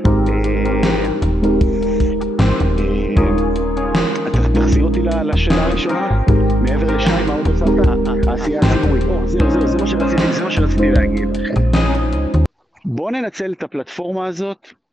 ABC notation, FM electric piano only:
X:1
M:4/4
L:1/16
Q:"Swing 16ths" 1/4=77
K:Ab
V:1 name="FM electric piano"
[A,CEGB]6- [A,CEGB] [A,CEGB]8- [A,CEGB] | [A,DEFB]6- [A,DEFB] [A,DEFB]6- [A,DEFB] z2 | [A,CEGB]6- [A,CEGB] [A,CEGB]8- [A,CEGB] | [A,DEFc]6- [A,DEFc] [A,DEFc]8- [A,DEFc] |]